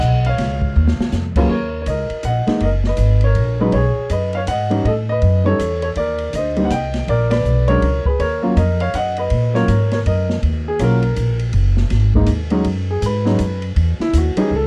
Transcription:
Already playing: grand piano D#5 F#5
0.00 upright bass B1, hi-hat pedal
0.25 grand piano F5, ride
0.29 grand piano C#5
0.38 upright bass C#2, kick, snare, ride
0.62 kick
0.76 upright bass D#2
0.88 snare
0.99 muted upright bass stroke, snare
1.12 upright bass F2, snare, hi-hat pedal
1.36 grand piano D#2 F#3 A#3 C#4 F4 B4, kick, crash
1.40 grand piano G#4
1.49 upright bass D#2, grand piano A#4 C#5
1.82 grand piano C#5
1.86 upright bass C#2, grand piano A#4 D#5, kick, hi-hat pedal, ride
2.10 muted upright bass stroke, ride
2.23 upright bass A#1, grand piano F#5, kick, hi-hat pedal, ride
2.28 grand piano D#5
2.47 grand piano E3 G#3 A#3 D#4, muted upright bass stroke, snare, ride
2.60 upright bass F#1, grand piano D#5, kick, ride
2.65 grand piano A#4
2.84 grand piano D#5, snare
2.89 grand piano B4
2.97 upright bass G#1, kick, hi-hat pedal, ride
3.21 grand piano C#5, ride
3.26 grand piano A#4
3.35 upright bass A#1, kick, ride
3.60 grand piano F#3 G#3 C#4 D#4 G#4 B4
3.72 upright bass B1, grand piano G#4 C#5, kick, ride
3.97 muted upright bass stroke
4.10 upright bass F#2, grand piano B4 D#5, kick, hi-hat pedal, ride
4.33 grand piano F5, ride
4.37 grand piano C#5
4.47 upright bass G#2, grand piano D#5 F#5, kick, hi-hat pedal, ride
4.70 grand piano E3 G3 C#4 D#4, ride
4.84 upright bass A2, grand piano A4 D#5, kick, ride
5.09 grand piano B4 D#5
5.22 upright bass F#2, kick, ride
5.44 grand piano E3 G3 C#4 D#4 A4 C#5
5.59 upright bass E2, kick, hi-hat pedal, ride
5.82 grand piano A4 C#5, ride
5.96 upright bass D#2, grand piano A#4 D5, kick, ride
6.18 ride
6.33 upright bass D2, grand piano D#5, kick, hi-hat pedal, ride
6.37 grand piano C5
6.56 grand piano G3 A#3 C4 D#4, ride
6.65 grand piano F#5
6.70 upright bass C2, grand piano D#5 G5, kick, hi-hat pedal, ride
6.94 snare, ride
7.08 upright bass A#1, grand piano A#4 D5, kick, ride
7.30 grand piano B4 D5, snare, ride
7.44 upright bass B1, hi-hat pedal
7.68 grand piano F#3 G#3 C#4 D4 A#4 C#5, ride
7.82 upright bass C#2, kick, ride
8.06 grand piano G#4 B4, kick
8.19 upright bass D#2, grand piano A#4 C#5, ride
8.42 grand piano F#3 A#3 C#4 F4
8.56 upright bass F2, grand piano A#4 D#5, kick, hi-hat pedal, ride
8.80 grand piano C#5 F5, ride
8.94 upright bass F#2, grand piano D#5 F#5, kick, hi-hat pedal, ride
9.17 grand piano B4 D#5, ride
9.30 upright bass A#2, kick, ride
9.54 grand piano F#3 A#3 C#4 F4 A#4 C#5, snare
9.68 upright bass G#2, kick, hi-hat pedal, ride
9.91 grand piano A#4 C#5, snare, ride
10.06 upright bass F#2, grand piano A#4 D#5, kick, ride
10.29 snare
10.43 upright bass D#2, kick, ride
10.68 grand piano G#4
10.79 upright bass B1, grand piano F#3 A#3 C#4 F4, kick, hi-hat pedal, ride
10.83 grand piano A#4
11.03 ride
11.16 upright bass A#1, kick, hi-hat pedal, ride
11.39 ride
11.53 upright bass F#1, kick, ride
11.77 snare
11.90 upright bass G#1, kick, snare, ride
12.14 grand piano E3 G#3 A#3 D#4, kick
12.26 upright bass D#2, hi-hat pedal, ride
12.50 grand piano F#3 G#3 C#4 D#4, ride
12.64 upright bass F#2, kick, ride
12.91 grand piano G#4
13.02 upright bass G#2, kick, hi-hat pedal, ride
13.06 grand piano B4
13.25 grand piano F#3 G#3 C#4 D#4, snare
13.39 upright bass F#2, kick, hi-hat pedal, ride
13.62 ride
13.76 upright bass E2, kick, ride
13.99 grand piano E4, muted upright bass stroke, snare
14.13 upright bass D#2, kick, hi-hat pedal, ride
14.18 grand piano F#4
14.36 grand piano E3 G3 C#4 D#4, muted upright bass stroke, ride
14.40 grand piano G#4
14.51 upright bass C#2, kick
14.56 grand piano A4

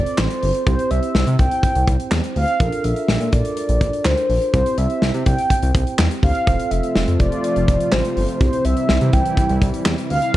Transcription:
Already playing: synth keys C4 F4 A4 C5, soft synth lead D5
0.06 closed hi-hat
0.18 analog synth bass A1, soft synth lead C5, snare, clap
0.30 closed hi-hat
0.43 analog synth bass G1, open hi-hat
0.55 closed hi-hat
0.66 analog synth bass C2, synth keys C4 E4 G4 C5, soft synth lead C5, kick, closed hi-hat
0.79 closed hi-hat
0.91 analog synth bass C2, soft synth lead E5, closed hi-hat
1.03 closed hi-hat
1.15 analog synth bass C2, snare
1.27 analog synth bass C3, closed hi-hat
1.39 analog synth bass C2, soft synth lead G5, kick, closed hi-hat
1.51 closed hi-hat
1.63 kick, closed hi-hat
1.75 analog synth bass C2, closed hi-hat
1.88 analog synth bass C2, kick, closed hi-hat
2.00 closed hi-hat
2.11 analog synth bass E2, snare, clap
2.24 closed hi-hat
2.36 analog synth bass D2, soft synth lead F5, open hi-hat
2.48 closed hi-hat
2.60 analog synth bass A#1, synth keys D4 F4 A4 A#4, kick, closed hi-hat
2.72 closed hi-hat
2.84 analog synth bass A#1, soft synth lead E5, closed hi-hat
2.96 closed hi-hat
3.08 analog synth bass A#1, snare
3.21 analog synth bass A#2, closed hi-hat
3.33 analog synth bass A#1, soft synth lead D5, kick, closed hi-hat
3.45 closed hi-hat
3.57 closed hi-hat
3.69 analog synth bass A#1, closed hi-hat
3.81 analog synth bass A#1, kick, closed hi-hat
3.93 closed hi-hat
4.05 analog synth bass D2, soft synth lead C5, snare, clap
4.17 closed hi-hat
4.29 analog synth bass A#1, open hi-hat
4.42 closed hi-hat
4.54 analog synth bass C2, synth keys C4 E4 G4 C5, soft synth lead C5, kick, closed hi-hat
4.66 closed hi-hat
4.78 analog synth bass C2, soft synth lead E5, closed hi-hat
4.90 closed hi-hat
5.02 analog synth bass C2, snare
5.14 analog synth bass C3, closed hi-hat
5.26 analog synth bass C2, soft synth lead G5, kick, closed hi-hat
5.38 closed hi-hat
5.50 kick, closed hi-hat
5.62 analog synth bass C2, closed hi-hat
5.75 analog synth bass C2, kick, closed hi-hat
5.87 closed hi-hat
5.99 analog synth bass E2, snare, clap
6.11 closed hi-hat
6.23 analog synth bass D2, synth keys C4 E4 G4 C5, soft synth lead F5, kick, open hi-hat
6.35 closed hi-hat
6.47 analog synth bass F1, analog synth pad C3 F3 A3 F4, synth keys C4 F4 A4 C5, kick, closed hi-hat
6.60 closed hi-hat
6.71 analog synth bass F1, soft synth lead E5, closed hi-hat
6.83 closed hi-hat
6.95 analog synth bass F1, snare
7.08 analog synth bass F2, closed hi-hat
7.20 analog synth bass F1, soft synth lead D5, kick, closed hi-hat
7.32 closed hi-hat
7.44 closed hi-hat
7.56 analog synth bass F1, closed hi-hat
7.68 analog synth bass F1, kick, closed hi-hat
7.80 closed hi-hat
7.92 analog synth bass A1, soft synth lead C5, snare, clap
8.05 closed hi-hat
8.17 analog synth bass G1, open hi-hat
8.28 closed hi-hat
8.41 analog synth bass C2, analog synth pad E3 G3 E4, synth keys C4 E4 G4 C5, soft synth lead C5, kick, closed hi-hat
8.53 closed hi-hat
8.65 analog synth bass C2, soft synth lead E5, closed hi-hat
8.77 closed hi-hat
8.89 analog synth bass C2, snare
9.01 analog synth bass C3, closed hi-hat
9.13 analog synth bass C2, soft synth lead G5, kick, closed hi-hat
9.25 closed hi-hat
9.37 kick, closed hi-hat
9.49 analog synth bass C2, closed hi-hat
9.62 analog synth bass C2, kick, closed hi-hat
9.74 closed hi-hat
9.86 analog synth bass E2, snare, clap
9.98 closed hi-hat
10.10 analog synth bass D2, soft synth lead F5, open hi-hat
10.22 closed hi-hat

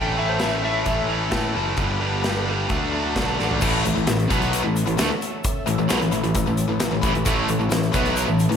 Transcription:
Already playing: picked electric bass A1, distorted electric guitar A2 E3 A3 C#4 A4, string machine C#4 A4 E5, electric slide guitar G5
0.16 distorted electric guitar A2 E3 A3 C#4 A4, electric slide guitar E5
0.29 electric slide guitar C5
0.39 distorted electric guitar A2 E3 A3 C#4 A4, electric slide guitar E5, snare, closed hi-hat
0.63 distorted electric guitar A2 E3 A3 C#4 A4, electric slide guitar E5
0.84 picked electric bass A1, distorted electric guitar A2 E3 A3 C#4 A4, kick, closed hi-hat
1.08 distorted electric guitar A2 E3 A3 C#4 A4
1.30 distorted electric guitar A2 E3 A3 C#4 A4, picked electric bass A2, kick, snare, closed hi-hat
1.54 picked electric bass F#1, distorted electric guitar A2 E3 A3 C#4 A4
1.77 picked electric bass G1, distorted electric guitar G2 D3 G3 B3 D4 G4, string machine B3 A4 G5, kick, closed hi-hat
1.99 distorted electric guitar G2 D3 G3 B3 D4 G4
2.22 distorted electric guitar G2 D3 G3 B3 D4 G4, snare, closed hi-hat
2.44 distorted electric guitar G2 D3 G3 B3 D4 G4
2.68 picked electric bass D2, distorted electric guitar D3 F#3 A3 D4 F#4, string machine D4 A4 F#5, kick, closed hi-hat
2.91 distorted electric guitar D3 F#3 A3 D4 F#4
3.15 picked electric bass B1, distorted electric guitar D3 F#3 A3 D4 F#4, kick, snare, closed hi-hat
3.38 picked electric bass A1, distorted electric guitar D3 F#3 A3 D4 F#4, snare
3.51 floor tom
3.61 picked electric bass A1, distorted electric guitar A2 E3 A3, string machine C#4 A4 E5, kick, crash, shaker
3.85 picked electric bass A1, distorted electric guitar A2 E3, closed hi-hat, shaker
3.94 picked electric bass A1, distorted electric guitar A2 E3, shaker
4.07 picked electric bass A1, distorted electric guitar A2 E3, snare, closed hi-hat, shaker
4.20 closed hi-hat, shaker
4.30 picked electric bass B1, distorted electric guitar B2 F#3 B3, kick, closed hi-hat, shaker
4.42 closed hi-hat
4.53 closed hi-hat, shaker
4.63 picked electric bass A1, distorted electric guitar A2 E3
4.76 closed hi-hat, shaker
4.86 picked electric bass A1, distorted electric guitar A2 E3, closed hi-hat
4.97 picked electric bass D2, distorted electric guitar D3 A3, snare, closed hi-hat, shaker
5.21 closed hi-hat, shaker
5.44 kick, closed hi-hat, shaker
5.66 picked electric bass A1, distorted electric guitar A2 E3, closed hi-hat, shaker
5.78 picked electric bass A1, distorted electric guitar A2 E3, shaker
5.89 picked electric bass B1, distorted electric guitar B2 F#3, snare, closed hi-hat, shaker
6.00 picked electric bass A1, distorted electric guitar A2 E3, closed hi-hat, shaker
6.11 picked electric bass A1, distorted electric guitar A2 E3, closed hi-hat, shaker
6.24 picked electric bass A1, distorted electric guitar A2 E3, closed hi-hat
6.35 picked electric bass A1, distorted electric guitar A2 E3, kick, closed hi-hat, shaker
6.46 picked electric bass A1, distorted electric guitar A2 E3, shaker
6.57 closed hi-hat, shaker
6.68 picked electric bass A1, distorted electric guitar A2 E3
6.79 picked electric bass A1, distorted electric guitar A2 E3, snare, closed hi-hat, shaker
6.91 picked electric bass A1, distorted electric guitar A2 E3
7.02 picked electric bass A1, distorted electric guitar A2 E3, kick, closed hi-hat, shaker
7.13 picked electric bass A1, distorted electric guitar A2 E3, closed hi-hat
7.25 picked electric bass A1, distorted electric guitar A2 E3 A3, string machine A4 C#5 E5, kick, closed hi-hat, shaker
7.47 picked electric bass A1, distorted electric guitar A2 E3, closed hi-hat, shaker
7.59 picked electric bass A1, distorted electric guitar A2 E3, shaker
7.69 picked electric bass A1, distorted electric guitar A2 E3, snare, closed hi-hat, shaker
7.83 closed hi-hat, shaker
7.92 picked electric bass B1, distorted electric guitar B2 F#3 B3, kick, closed hi-hat, shaker
8.05 snare, closed hi-hat
8.16 closed hi-hat, shaker
8.26 picked electric bass A1, distorted electric guitar A2 E3, shaker
8.39 closed hi-hat, shaker
8.49 picked electric bass A1, distorted electric guitar A2 E3, closed hi-hat

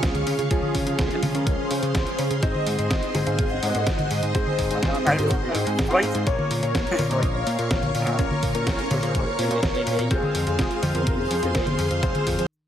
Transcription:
Already playing: grand piano F3 G#3 C#4 G#4, string machine C#4 G#4 F5 C#6, analog polysynth F4 G#4
0.03 analog synth bass C#2, kick, snare, closed hi-hat
0.15 closed hi-hat, high conga
0.27 analog synth bass C#3, open hi-hat
0.39 analog synth bass C#3, closed hi-hat
0.51 analog synth bass C#2, grand piano F3 G#3 C#4 G#4, analog polysynth F4 G#4, string machine C6, kick, closed hi-hat
0.63 high conga
0.75 analog synth bass C#3, kick, open hi-hat
0.87 analog synth bass C#3, analog polysynth F4 G#4, closed hi-hat
0.99 analog synth bass C#2, kick, snare, closed hi-hat
1.11 closed hi-hat
1.23 analog synth bass C#3, grand piano F3 G#3 C#4 G#4, open hi-hat, high conga
1.35 analog synth bass C#3, analog polysynth C#4 A#4, closed hi-hat
1.47 analog synth bass C#2, kick, closed hi-hat
1.59 analog polysynth G#4 C5
1.71 analog synth bass C#3, open hi-hat
1.83 analog synth bass C#3, closed hi-hat
1.95 analog synth bass C#2, kick, snare, closed hi-hat
2.07 closed hi-hat
2.19 analog synth bass C#3, open hi-hat
2.31 analog synth bass C#3, closed hi-hat
2.43 analog synth bass G#1, grand piano G#3 C4 D#4 C5, analog polysynth C5 D#5, string machine C5 D#5, kick, closed hi-hat
2.55 high conga
2.67 analog synth bass G#2, open hi-hat
2.79 analog synth bass G#2, analog polysynth C5 D#5, closed hi-hat
2.91 analog synth bass G#1, kick, snare, closed hi-hat
3.03 closed hi-hat
3.15 analog synth bass G#2, grand piano G#3 C4 D#4 C5, open hi-hat, high conga
3.27 analog synth bass G#2, analog polysynth G#4 F5, closed hi-hat
3.39 analog synth bass G#1, kick, closed hi-hat
3.51 analog polysynth D#5 F#5
3.63 analog synth bass G#2, open hi-hat
3.75 analog synth bass G#2, closed hi-hat
3.87 analog synth bass G#1, kick, snare, closed hi-hat
3.99 closed hi-hat, high conga
4.11 analog synth bass G#2, open hi-hat
4.23 analog synth bass G#2, closed hi-hat
4.35 analog synth bass G#1, grand piano G#3 C4 D#4 C5, analog polysynth G#4 C5, kick, closed hi-hat
4.47 high conga
4.59 analog synth bass G#2, kick, open hi-hat
4.71 analog synth bass G#2, analog polysynth G#4 C5, closed hi-hat
4.83 analog synth bass G#1, kick, snare, closed hi-hat
4.95 closed hi-hat
5.07 analog synth bass G#2, grand piano G#3 C4 D#4 C5, open hi-hat, high conga
5.19 analog synth bass G#2, analog polysynth F#4 A#4, closed hi-hat
5.31 analog synth bass G#1, kick, closed hi-hat
5.43 analog polysynth C4 G#4
5.55 analog synth bass G#2, open hi-hat
5.67 analog synth bass G#2, closed hi-hat
5.79 analog synth bass G#1, kick, snare, closed hi-hat
5.91 grand piano G#3 C4 D#4 F5, closed hi-hat
6.03 analog synth bass G#2, open hi-hat
6.15 analog synth bass G#2, closed hi-hat
6.27 analog synth bass A#1, grand piano A#3 C#4 F4 C#5, string machine A#4 C#5 F5 C#6, analog polysynth A#4 C#5, kick, closed hi-hat
6.39 high conga
6.51 analog synth bass A#2, open hi-hat
6.63 analog synth bass A#2, analog polysynth A#4 C#5, closed hi-hat
6.75 analog synth bass A#1, kick, snare, closed hi-hat
6.87 closed hi-hat
6.99 analog synth bass A#2, grand piano A#3 C#4 F4 C#5, open hi-hat, high conga
7.11 analog synth bass A#2, analog polysynth C5 D#5, closed hi-hat
7.23 analog synth bass A#1, kick, closed hi-hat
7.35 analog polysynth C#5 F5
7.47 analog synth bass A#2, open hi-hat
7.59 analog synth bass A#2, closed hi-hat
7.71 analog synth bass A#1, kick, snare, closed hi-hat
7.83 closed hi-hat, high conga
7.95 analog synth bass A#2, open hi-hat
8.07 analog synth bass A#2, closed hi-hat
8.19 analog synth bass A#1, grand piano A#3 C#4 F4 C#5, analog polysynth C#4 A#4, kick, closed hi-hat
8.31 high conga
8.43 analog synth bass A#2, kick, open hi-hat
8.55 analog synth bass A#2, analog polysynth C#4 A#4, closed hi-hat
8.67 analog synth bass A#1, kick, snare, closed hi-hat
8.79 closed hi-hat
8.91 analog synth bass A#2, grand piano A#3 C#4 F4 C#5, open hi-hat, high conga
9.03 analog synth bass A#2, analog polysynth G#4 C5, closed hi-hat
9.15 analog synth bass A#1, kick, closed hi-hat
9.27 analog polysynth A#4 C#5
9.39 analog synth bass A#2, open hi-hat
9.51 analog synth bass A#2, closed hi-hat
9.63 analog synth bass A#1, kick, snare, closed hi-hat
9.75 closed hi-hat
9.87 analog synth bass A#2, open hi-hat
9.99 analog synth bass A#2, closed hi-hat
10.11 analog synth bass F1, grand piano G#3 C4 F4 C5, analog polysynth F4 G#4, string machine G#4 C5 C6, kick, closed hi-hat
10.23 high conga
10.35 analog synth bass F2, open hi-hat
10.47 analog synth bass F2, analog polysynth F4 G#4, closed hi-hat
10.59 analog synth bass F1, kick, snare, closed hi-hat
10.71 closed hi-hat
10.83 analog synth bass F2, grand piano G#3 C4 F4 C5, open hi-hat, high conga
10.95 analog synth bass F2, analog polysynth F4 A#4, closed hi-hat
11.07 analog synth bass F1, kick, closed hi-hat
11.19 analog polysynth G#4 C5
11.31 analog synth bass F2, open hi-hat
11.43 analog synth bass F2, closed hi-hat
11.55 analog synth bass F1, kick, snare, closed hi-hat
11.67 closed hi-hat, high conga
11.79 analog synth bass F2, open hi-hat
11.91 analog synth bass F2, closed hi-hat
12.03 analog synth bass F1, grand piano G#3 C4 F4 C5, analog polysynth G#4 C5, kick, closed hi-hat
12.15 closed hi-hat, high conga
12.27 analog synth bass F2, kick, open hi-hat
12.39 analog synth bass F2, analog polysynth G#4 C5, closed hi-hat

